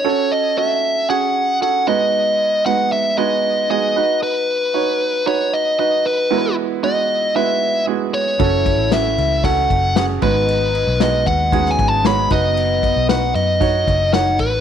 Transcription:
<<
  \new Staff \with { instrumentName = "Lead electric guitar" } { \time 4/4 \key b \mixolydian \tempo 4 = 115 cis''8 dis''8 e''4 fis''4 fis''8 dis''8~ | dis''4 fis''8 e''8 dis''4 dis''4 | b'2 cis''8 dis''8 dis''8 b'8~ | b'8 r8 dis''4 e''4 r8 cis''8~ |
cis''4 e''4 fis''4 fis''8 b'8~ | b'4 dis''8 fis''8~ \tuplet 3/2 { fis''8 gis''8 a''8 } b''8 dis''8~ | dis''4 fis''8 dis''4. fis''8 b'8 | }
  \new Staff \with { instrumentName = "Upright piano" } { \time 4/4 \key b \mixolydian <cis' fis' a'>4 <cis' fis' a'>4 <cis' fis' gis'>4 <cis' fis' a'>8 <gis b dis' fis' b'>8~ | <gis b dis' fis' b'>4 <gis b dis' fis' b'>4 <gis b dis' fis' b'>4 <gis b dis' fis' gis'>8 <dis' fis' b'>8~ | <dis' fis' b'>4 <dis' fis' cis''>4 <dis' fis' b'>4 <dis' fis' b'>4 | <gis b e' fis' ais' b'>4 <gis b e' fis' b'>4 <gis b e' fis' b'>4 <gis b e' fis' gis'>4 |
<cis' fis' a'>4 <cis' fis' a'>4 <cis' fis' a'>4 <cis' fis' gis'>8 <gis b dis' fis' b'>8~ | <gis b dis' fis' b'>4 <gis b dis' fis' b'>4 <gis b dis' fis' gis'>4 <gis b dis' fis' cis''>8 <dis' fis' b'>8~ | <dis' fis' b'>4 <dis' fis' b'>4 <dis' fis' cis''>4 <dis' fis' cis''>4 | }
  \new Staff \with { instrumentName = "Upright piano" } { \clef bass \time 4/4 \key b \mixolydian r2. r8 gis,8~ | gis,4 r2. | r1 | e4. r2 r8 |
r2. r8 gis,8~ | gis,4 r2. | r1 | }
  \new Staff \with { instrumentName = "French horn section" } { \clef bass \time 4/4 \key b \mixolydian r1 | r1 | r1 | r1 |
<e e'>2. r8 <dis dis'>8~ | <dis dis'>4. r8 <cis cis'>4 r8 <b, b>8~ | <b, b>2~ <b, b>8 r8 <dis dis'>8 r8 | }
  \new Staff \with { instrumentName = "Fingered electric bass" } { \clef bass \time 4/4 \key b \mixolydian r1 | r1 | r1 | r1 |
fis,,8. a,,8. cis,4 fis,,4 gis,,8~ | gis,,8. b,,8. dis,4 gis,,4 fis,,8~ | fis,,8. b,,8. fis,4 fis,,4 a,,8 | }
  \new DrumStaff \with { instrumentName = "Drums" } \drummode { \time 4/4 r4 r4 r4 r4 | r4 r4 r4 r4 | r4 r4 r4 r4 | r4 r4 r4 r4 |
<bd cymr>8 <bd cymr>8 <cymr sn>8 cymr8 <bd cymr>8 <bd cymr>8 <cymr sn>8 <bd cymr>8 | cymr8 cymr8 <cymr sn>8 <bd cymr>8 <bd cymr>16 sn16 <bd cymr>8 <cymr sn>8 <bd cymr>8 | cymr8 <bd cymr>8 <cymr sn>8 cymr8 <bd cymr>8 <bd cymr>8 <cymr sn>8 <bd cymr>8 | }
>>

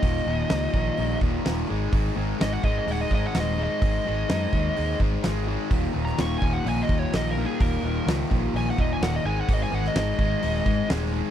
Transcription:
<<
  \new Staff \with { instrumentName = "Lead electric guitar" } { \time 4/4 \key aes \mixolydian \tempo 4 = 127 ees''2~ ees''8 r4. | r4 ees''16 ges''16 ees''16 ees''16 ges''16 ees''16 ees''16 ges''16 ees''8 ees''8~ | ees''2~ ees''8 r4. | \tuplet 3/2 { r4 bes''8 des'''8 aes''8 ges''8 aes''8 ees''8 des''8 ees''8 bes'8 aes'8 } |
bes'4 r4 aes''16 ges''16 ees''16 aes''16 ges''16 ees''16 aes''16 ges''16 | ees''16 aes''16 ges''16 ees''16 ees''2 r4 | }
  \new Staff \with { instrumentName = "Distorted electric guitar" } { \clef bass \time 4/4 \key aes \mixolydian <ees, bes, ees>8 <ees, bes, ees>8 <ees, bes, ees>8 <ees, bes, ees>8 <ees, bes, ees>8 <ees, bes, ees>8 <ees, bes, ees>8 <aes, ees aes>8 | <aes, ees aes>8 <aes, ees aes>8 <aes, ees aes>8 <aes, ees aes>8 <aes, ees aes>8 <aes, ees aes>8 <aes, ees aes>8 <aes, ees aes>8 | <aes, ees aes>8 <aes, ees aes>8 <aes, ees aes>8 <aes, ees aes>8 <aes, ees aes>8 <aes, ees aes>8 <aes, ees aes>8 <aes, ees aes>8 | <ees, bes, ees>8 <ees, bes, ees>8 <ees, bes, ees>8 <ees, bes, ees>8 <ees, bes, ees>8 <ees, bes, ees>8 <ees, bes, ees>8 <ees, bes, ees>8 |
<ees, bes, ees>8 <ees, bes, ees>8 <ees, bes, ees>8 <ees, bes, ees>8 <ees, bes, ees>8 <ees, bes, ees>8 <ees, bes, ees>8 <aes, ees aes>8 | <aes, ees aes>8 <aes, ees aes>8 <aes, ees aes>8 <aes, ees aes>8 <aes, ees aes>8 <aes, ees aes>8 <aes, ees aes>8 <aes, ees aes>8 | }
  \new Staff \with { instrumentName = "Overdriven electric guitar" } { \clef bass \time 4/4 \key aes \mixolydian <ees, bes, ees>8 <ees, bes, ees>8 <ees, bes, ees>8 <ees, bes, ees>8 <ees, bes, ees>8 <ees, bes, ees>8 <ees, bes, ees>8 <aes, ees aes>8 | <aes, ees aes>8 <aes, ees aes>8 <aes, ees aes>8 <aes, ees aes>8 <aes, ees aes>8 <aes, ees aes>8 <aes, ees aes>8 <aes, ees aes>8 | <aes, ees aes>8 <aes, ees aes>8 <aes, ees aes>8 <aes, ees aes>8 <aes, ees aes>8 <aes, ees aes>8 <aes, ees aes>8 <aes, ees aes>8 | <ees, bes, ees>8 <ees, bes, ees>8 <ees, bes, ees>8 <ees, bes, ees>8 <ees, bes, ees>8 <ees, bes, ees>8 <ees, bes, ees>8 <ees, bes, ees>8 |
<ees, bes, ees>8 <ees, bes, ees>8 <ees, bes, ees>8 <ees, bes, ees>8 <ees, bes, ees>8 <ees, bes, ees>8 <ees, bes, ees>8 <aes, ees aes>8 | <aes, ees aes>8 <aes, ees aes>8 <aes, ees aes>8 <aes, ees aes>8 <aes, ees aes>8 <aes, ees aes>8 <aes, ees aes>8 <aes, ees aes>8 | }
  \new Staff \with { instrumentName = "Fingered electric bass" } { \clef bass \time 4/4 \key aes \mixolydian ees,,8 ees,,8 des,8 bes,,8 bes,,8 ees,,8 ees,,8 aes,,8 | aes,,8 aes,,8 aes,,8 aes,,8 ees,,8 aes,8 ees,,4 | aes,,8 aes,,8 ges,8 ees,8 ees,8 aes,,8 aes,,4 | ees,,8 ees,,8 ees,,8 ees,,8 bes,,8 ees,8 bes,,4 |
ees,,8 ees,,8 des,8 bes,,8 bes,,8 ees,,8 ees,,8 aes,,8 | aes,,8 aes,,8 aes,,8 aes,,8 ees,,8 aes,8 ees,,4 | }
  \new DrumStaff \with { instrumentName = "Drums" } \drummode { \time 4/4 <hho bd>4 <hho sn>8 bd8 hho8 bd8 <hho sn>4 | <hho bd>4 <hho sn>8 bd8 hho8 bd8 <hho sn>4 | <hho bd>4 <hho sn>8 bd8 hho8 bd8 <hho sn>4 | <hho bd>8. sn16 <hho sn>8 bd8 hho8 bd8 <hho sn>4 |
<hho bd>4 <hho sn>8 bd8 hho8 bd8 <hho sn>4 | <hho bd>8. sn16 <hho sn>8 bd8 hho8 bd8 <hho sn>4 | }
>>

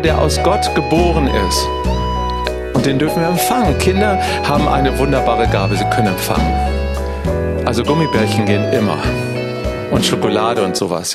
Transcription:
<<
  \new Staff \with { instrumentName = "Electric slide guitar" } { \time 12/8 \key b \dorian \tempo 4. = 67 cis''8 fis''8 gis''4 b''4 b''4 r4 gis''8 fis''8 | b'8 fis''8 gis''8 fis''8 b'8 fis''8 a''8 fis''8 b'8 fis''8 cis''8 r8 | r4 b''8 g''8 e''8 d''8 b'8 a'2 r8 | }
  \new Staff \with { instrumentName = "Upright piano" } { \time 12/8 \key b \dorian <fis' a' cis'' dis''>8 <fis' a' cis'' dis''>8 <fis' a' cis'' dis''>8 <fis' a' cis'' fis''>8 <fis' a' cis'' fis''>8 <fis' a' cis'' dis''>8 <fis' a' cis'' dis''>8 <fis' a' cis'' fis''>8 <fis' a' cis'' dis''>8 <fis' a' cis'' dis''>8 <fis' a' cis'' dis''>8 <fis' a' cis'' dis''>8 | <fis' gis' b' d''>8 <fis' gis' b' e''>8 <fis' gis' b' d''>8 <fis' gis' b' d''>8 <fis' gis' b' e''>8 <fis' gis' b' d''>8 <e' g' b' cis''>8 <e' g' b' e''>8 <e' g' b' cis''>8 <e' g' b' cis''>8 <e' g' b' cis''>8 <e' g' b' cis''>8 | <fis' gis' b' d''>8 <fis' gis' b' cis''>8 <fis' gis' b' d''>8 <fis' gis' b' cis''>8 <fis' gis' b' d''>8 <fis' gis' b' d''>8 <fis' a' cis'' dis''>8 <fis' a' cis'' dis''>8 <fis' a' cis'' dis''>8 <fis' a' cis'' dis''>8 <fis' a' cis'' fis'' gis''>8 <fis' a' cis'' fis''>8 | }
  \new Staff \with { instrumentName = "Tonewheel organ" } { \time 12/8 \key b \dorian <dis' fis' a' b'>1. | <gis d' e' b'>2. <g cis' e' a'>2. | <gis d' e' b'>2. <a dis' fis' b'>2. | }
  \new Staff \with { instrumentName = "Fingered electric bass" } { \clef bass \time 12/8 \key b \dorian dis,4. cis,4. b,,4. fis,,4. | e,,4. b,,4. a,,4. cis,4. | e,4. gis,4. b,4. fis,4. | }
  \new DrumStaff \with { instrumentName = "Drums" } \drummode { \time 12/8 <hh bd>4 hh8 <hh sn>4 hh8 <hh bd>4 hh8 <hh sn>4 hh8 | <hh bd>4 hh8 <hh sn>4 hh8 <hh bd>4 hh8 <hh sn>4 hh8 | <hh bd>4 <hh sn>8 <hh sn>4 hh8 <hh bd>4 <hh bd>8 <hh sn>4 hh8 | }
>>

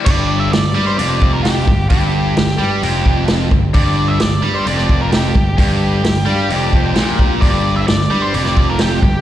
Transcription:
<<
  \new Staff \with { instrumentName = "Lead electric guitar" } { \time 4/4 \key g \minor \tempo 4 = 130 d''8. e''16 d''8. c''16 d''8. bes'16 g'4 | g'2. r4 | d''8. e''16 d''8. c''16 d''8. bes'16 g'4 | g'2. r4 |
d''8. e''16 d''8. c''16 d''8. bes'16 g'4 | }
  \new Staff \with { instrumentName = "Overdriven electric guitar" } { \time 4/4 \key g \minor r1 | r1 | r1 | r4. f''8 d''8 c''8 g'8. r16 |
r1 | }
  \new Staff \with { instrumentName = "Distorted electric guitar" } { \clef bass \time 4/4 \key g \minor g,4 g,8 g8 f,4. g,8 | g,4 g,8 g8 f,4. g,8 | g,4 g,8 g8 f,4. g,8 | g,4 g,8 g8 f,4 bes,4 |
g,4 g,8 g8 f,4. g,8 | }
  \new Staff \with { instrumentName = "Overdriven electric guitar" } { \clef bass \time 4/4 \key g \minor g,4 g,8 g8 f,4. g,8 | g,4 g,8 g8 f,4. g,8 | g,4 g,8 g8 f,4. g,8 | g,4 g,8 g8 f,4 bes,4 |
g,4 g,8 g8 f,4. g,8 | }
  \new Staff \with { instrumentName = "Picked electric bass" } { \clef bass \time 4/4 \key g \minor g,,4 g,,8 g,8 f,,4. g,,8 | g,,4 g,,8 g,8 f,,4. g,,8 | g,,4 g,,8 g,8 f,,4. g,,8 | g,,4 g,,8 g,8 f,,4 bes,,4 |
g,,4 g,,8 g,8 f,,4. g,,8 | }
  \new DrumStaff \with { instrumentName = "Drums" } \drummode { \time 4/4 <cymc bd>4 <hho sn>4 hho8 bd8 <hho sn>8 bd8 | <hho bd>4 <hho sn>16 sn8. hho8 bd8 <hho sn>8 bd8 | <hho bd>4 <hho sn>4 hho16 sn16 bd8 <hho sn>8 bd8 | <hho bd>4 <hho sn>4 hho8 bd8 <hho sn>8 bd8 |
<hho bd>4 <hho sn>16 sn8. hho16 sn16 bd8 <hho sn>8 bd8 | }
>>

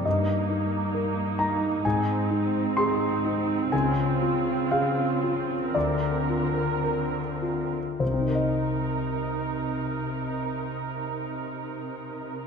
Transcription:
<<
  \new Staff \with { instrumentName = "Grand piano" } { \time 4/4 \key c \minor \tempo 4 = 57 << { ees''4. bes''8 aes''4 c'''4 | aes''4 f''4 d''4 r4 | <c, c c' ees' bes' c'' ees''>1 | } \\ { g,8 ees'8 bes'8 ees'8 aes,8 ees'8 aes'8 ees'8 | des,8 f'8 aes'8 f'8 d,8 f'8 bes'8 f'8 | r1 | } >> }
  \new Staff \with { instrumentName = "Viola section" } { \time 4/4 \key c \minor << { ees'1 | f'2 bes'2 | bes'1 | } \\ { bes2 c'2~ | c'1 | ees'1 | } >> }
  \new Staff \with { instrumentName = "Cello section" } { \clef bass \time 4/4 \key c \minor g,2 aes,2 | des2 d2 | c1 | }
>>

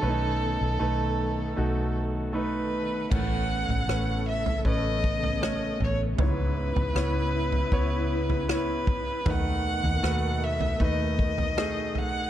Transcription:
<<
  \new Staff \with { instrumentName = "Violin" } { \time 4/4 \key a \lydian \tempo 4 = 78 a'2~ a'8 r8 b'4 | fis''4. e''8 dis''4. cis''8 | b'2. b'4 | fis''4. e''8 dis''4. fis''8 | }
  \new Staff \with { instrumentName = "Grand piano" } { \time 4/4 \key a \lydian <a cis' dis' b'>4 <a dis' b'>4 <a dis' fis'>4 <a dis' b'>4 | <a cis' ais' b'>4 <a cis' b'>4 <a cis' b'>4 <a cis' cis''>4 | <b e' cis''>4 <b e' cis''>4 <b e' cis''>4 <b e' cis''>4 | <a dis' b'>4 <a fis' b'>4 <a dis' b'>4 <a dis' gis'>4 | }
  \new Staff \with { instrumentName = "Grand piano" } { \clef bass \time 4/4 \key a \lydian r1 | <a, e>4. r2 r8 | gis,4. r2 r8 | dis4. r2 r8 | }
  \new Staff \with { instrumentName = "String section" } { \time 4/4 \key a \lydian << { a'1 | a'1 | e'1 | dis1 | } \\ { <dis b>1 | <cis b>1~ | <cis b>1 | <b, a>1 | } >> }
  \new Staff \with { instrumentName = "Fingered electric bass" } { \clef bass \time 4/4 \key a \lydian b,,8. b,,16 b,,4 b,,2 | a,,8. a,,16 a,,4 a,,4. a,,8 | cis,8. cis,16 cis,4 cis,2 | dis,8. dis,16 dis,4 dis,2 | }
  \new DrumStaff \with { instrumentName = "Drums" } \drummode { \time 4/4 r4 r4 r4 r4 | <cymc bd tomfh>8. tomfh16 ss8. tomfh16 bd8 bd16 tomfh16 ss8 tomfh8 | tomfh8. tomfh16 ss8. tomfh16 bd8. tomfh16 ss8 <bd tomfh>8 | <bd tomfh>8. tomfh16 ss8. tomfh16 bd8 bd16 tomfh16 ss8 tomfh8 | }
>>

